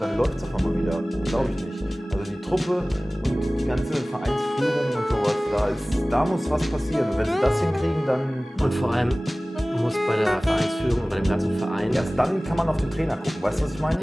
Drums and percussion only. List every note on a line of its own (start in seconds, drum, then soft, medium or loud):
0.24 kick medium
0.24 closed hi-hat medium
0.44 closed hi-hat soft
0.58 kick loud
0.58 closed hi-hat medium
0.91 closed hi-hat medium
1.11 closed hi-hat soft
1.25 snare loud
1.25 closed hi-hat medium
1.45 closed hi-hat soft
1.58 closed hi-hat medium
1.78 closed hi-hat soft
1.91 closed hi-hat medium
2.10 kick loud
2.10 closed hi-hat soft
2.25 closed hi-hat medium
2.43 closed hi-hat medium
2.57 snare loud
2.57 closed hi-hat medium
2.90 kick medium
2.90 snare soft
2.90 closed hi-hat medium
3.10 closed hi-hat soft
3.25 kick loud
3.25 closed hi-hat medium
3.44 closed hi-hat soft
3.59 closed hi-hat medium
3.77 kick medium
3.77 closed hi-hat soft
3.92 snare loud
3.92 closed hi-hat medium
4.25 kick medium
4.25 closed hi-hat medium
4.45 closed hi-hat soft
4.57 closed hi-hat medium
4.92 closed hi-hat medium
5.10 kick medium
5.10 closed hi-hat medium
5.24 snare loud
5.24 closed hi-hat loud
5.45 closed hi-hat soft
5.57 kick medium
5.57 closed hi-hat medium
5.78 snare soft
5.78 closed hi-hat soft
5.92 kick loud
5.92 closed hi-hat medium
6.11 closed hi-hat soft
6.26 closed hi-hat medium
6.45 closed hi-hat soft
6.60 snare loud
6.60 closed hi-hat medium
6.78 closed hi-hat soft
6.92 closed hi-hat medium
7.12 closed hi-hat soft
7.25 closed hi-hat medium
7.46 kick medium
7.59 closed hi-hat medium
7.77 closed hi-hat soft
8.58 kick loud
8.58 closed hi-hat medium
8.92 closed hi-hat medium
9.11 kick loud
9.11 closed hi-hat soft
9.26 snare loud
9.26 closed hi-hat medium
9.58 kick medium
9.58 closed hi-hat medium
9.78 closed hi-hat soft
9.91 closed hi-hat medium
10.10 closed hi-hat soft
10.25 closed hi-hat medium
10.43 kick loud
10.43 closed hi-hat medium
10.57 snare loud
10.57 closed hi-hat medium
10.90 kick medium
10.90 snare soft
10.90 closed hi-hat medium
11.10 closed hi-hat soft
11.24 kick loud
11.24 closed hi-hat medium
11.44 closed hi-hat soft
11.59 closed hi-hat medium
11.78 closed hi-hat soft
11.92 snare loud
11.92 closed hi-hat medium
12.25 closed hi-hat medium
12.44 closed hi-hat soft
12.57 closed hi-hat medium
12.79 kick medium
12.91 closed hi-hat medium
13.10 closed hi-hat medium
13.24 snare loud
13.24 closed hi-hat loud
13.45 closed hi-hat soft
13.57 kick medium
13.57 closed hi-hat medium
13.77 closed hi-hat soft
13.91 kick loud
13.91 closed hi-hat medium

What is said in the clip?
dann läuft es auf einmal wieder. Glaube ich nicht. Also die Truppe und die ganze Vereinsführung und sowas, da ist, da muss was passieren. Und wenn sie das hinkriegen, dann Und vor allem muss bei der Vereinsführung und bei dem ganzen Verein erst dann kann man auf den Trainer gucken. Weißt du, was ich meine?